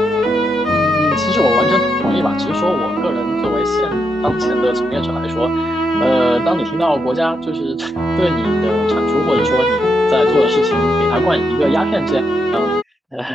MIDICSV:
0, 0, Header, 1, 3, 480
1, 0, Start_track
1, 0, Key_signature, 4, "major"
1, 0, Tempo, 895522
1, 1091, Time_signature, 6, 3, 24, 8
1, 1091, Tempo, 944882
1, 2051, Tempo, 1011804
1, 3971, Tempo, 944882
1, 4451, Tempo, 900901
1, 6532, End_track
2, 0, Start_track
2, 0, Title_t, "Viola"
2, 0, Program_c, 0, 41
2, 0, Note_on_c, 0, 69, 56
2, 123, Note_on_c, 0, 71, 55
2, 131, Note_off_c, 0, 69, 0
2, 358, Note_off_c, 0, 71, 0
2, 361, Note_on_c, 0, 75, 53
2, 597, Note_on_c, 0, 73, 64
2, 605, Note_off_c, 0, 75, 0
2, 1086, Note_off_c, 0, 73, 0
2, 1089, Note_on_c, 0, 61, 59
2, 1324, Note_on_c, 0, 63, 49
2, 1332, Note_off_c, 0, 61, 0
2, 1563, Note_on_c, 0, 64, 45
2, 1571, Note_off_c, 0, 63, 0
2, 1803, Note_on_c, 0, 68, 54
2, 1810, Note_off_c, 0, 64, 0
2, 2046, Note_on_c, 0, 66, 43
2, 2053, Note_off_c, 0, 68, 0
2, 2525, Note_on_c, 0, 64, 48
2, 2533, Note_off_c, 0, 66, 0
2, 3735, Note_off_c, 0, 64, 0
2, 3964, Note_on_c, 0, 64, 58
2, 4210, Note_on_c, 0, 66, 54
2, 4218, Note_off_c, 0, 64, 0
2, 4333, Note_on_c, 0, 69, 55
2, 4341, Note_off_c, 0, 66, 0
2, 4444, Note_on_c, 0, 68, 53
2, 4452, Note_off_c, 0, 69, 0
2, 4697, Note_on_c, 0, 71, 61
2, 4705, Note_off_c, 0, 68, 0
2, 4928, Note_off_c, 0, 71, 0
2, 4931, Note_on_c, 0, 69, 63
2, 5407, Note_on_c, 0, 68, 63
2, 5415, Note_off_c, 0, 69, 0
2, 5645, Note_on_c, 0, 66, 54
2, 5653, Note_off_c, 0, 68, 0
2, 5886, Note_on_c, 0, 64, 49
2, 5894, Note_off_c, 0, 66, 0
2, 6133, Note_on_c, 0, 66, 58
2, 6141, Note_off_c, 0, 64, 0
2, 6376, Note_on_c, 0, 68, 62
2, 6384, Note_off_c, 0, 66, 0
2, 6532, Note_off_c, 0, 68, 0
2, 6532, End_track
3, 0, Start_track
3, 0, Title_t, "Grand piano"
3, 0, Program_c, 1, 0
3, 0, Control_c, 1, 64, 127
3, 0, Note_on_c, 1, 32, 41
3, 0, Note_on_c, 1, 56, 26
3, 134, Note_on_c, 1, 59, 24
3, 135, Note_on_c, 1, 64, 28
3, 270, Note_off_c, 1, 56, 0
3, 342, Note_off_c, 1, 32, 0
3, 344, Note_off_c, 1, 59, 0
3, 344, Note_off_c, 1, 64, 0
3, 363, Note_on_c, 1, 30, 35
3, 370, Control_c, 1, 64, 0
3, 466, Control_c, 1, 64, 127
3, 597, Note_on_c, 1, 57, 29
3, 845, Note_on_c, 1, 59, 28
3, 847, Note_on_c, 1, 66, 32
3, 991, Note_off_c, 1, 57, 0
3, 1070, Note_off_c, 1, 59, 0
3, 1071, Note_off_c, 1, 30, 0
3, 1071, Note_off_c, 1, 66, 0
3, 1093, Note_on_c, 1, 32, 39
3, 1101, Control_c, 1, 64, 0
3, 1174, Control_c, 1, 64, 127
3, 1322, Note_on_c, 1, 56, 28
3, 1564, Note_on_c, 1, 59, 24
3, 1567, Note_on_c, 1, 64, 26
3, 1706, Note_off_c, 1, 56, 0
3, 1785, Note_off_c, 1, 59, 0
3, 1786, Note_off_c, 1, 32, 0
3, 1787, Note_off_c, 1, 64, 0
3, 1803, Note_on_c, 1, 35, 29
3, 1814, Control_c, 1, 64, 0
3, 1914, Control_c, 1, 64, 127
3, 2045, Note_on_c, 1, 57, 27
3, 2283, Note_on_c, 1, 63, 26
3, 2284, Note_on_c, 1, 59, 25
3, 2425, Note_off_c, 1, 57, 0
3, 2505, Note_off_c, 1, 35, 0
3, 2505, Note_off_c, 1, 59, 0
3, 2505, Note_off_c, 1, 63, 0
3, 2523, Note_on_c, 1, 40, 32
3, 2535, Control_c, 1, 64, 0
3, 2625, Control_c, 1, 64, 127
3, 2764, Note_on_c, 1, 64, 23
3, 3008, Note_on_c, 1, 56, 23
3, 3153, Note_off_c, 1, 64, 0
3, 3252, Note_on_c, 1, 64, 22
3, 3396, Note_off_c, 1, 56, 0
3, 3487, Note_on_c, 1, 59, 24
3, 3638, Note_off_c, 1, 64, 0
3, 3732, Note_on_c, 1, 64, 25
3, 3876, Note_off_c, 1, 59, 0
3, 3950, Note_off_c, 1, 40, 0
3, 3964, Note_on_c, 1, 40, 41
3, 3969, Note_off_c, 1, 64, 0
3, 3980, Control_c, 1, 64, 0
3, 4055, Control_c, 1, 64, 127
3, 4208, Note_on_c, 1, 56, 31
3, 4446, Note_on_c, 1, 59, 27
3, 4446, Note_on_c, 1, 64, 29
3, 4595, Note_off_c, 1, 56, 0
3, 4669, Note_off_c, 1, 40, 0
3, 4670, Note_off_c, 1, 59, 0
3, 4670, Note_off_c, 1, 64, 0
3, 4688, Note_on_c, 1, 39, 38
3, 4704, Control_c, 1, 64, 0
3, 4804, Control_c, 1, 64, 127
3, 4935, Note_on_c, 1, 54, 30
3, 5169, Note_on_c, 1, 59, 32
3, 5172, Note_on_c, 1, 66, 31
3, 5315, Note_off_c, 1, 54, 0
3, 5385, Note_off_c, 1, 39, 0
3, 5387, Note_off_c, 1, 59, 0
3, 5388, Note_off_c, 1, 66, 0
3, 5413, Note_on_c, 1, 40, 44
3, 5420, Control_c, 1, 64, 0
3, 5514, Control_c, 1, 64, 127
3, 5654, Note_on_c, 1, 64, 28
3, 5897, Note_on_c, 1, 56, 26
3, 6035, Note_off_c, 1, 64, 0
3, 6141, Note_on_c, 1, 64, 34
3, 6279, Note_off_c, 1, 56, 0
3, 6383, Note_on_c, 1, 59, 33
3, 6519, Note_off_c, 1, 64, 0
3, 6532, Note_off_c, 1, 40, 0
3, 6532, Note_off_c, 1, 59, 0
3, 6532, End_track
0, 0, End_of_file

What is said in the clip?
嗯，其实我完全同意吧，只是说我个人作为现当前的从业者来说，呃，当你听到国家就是对你的产出或者说你在做的事情给它冠以一个鸦片这样呃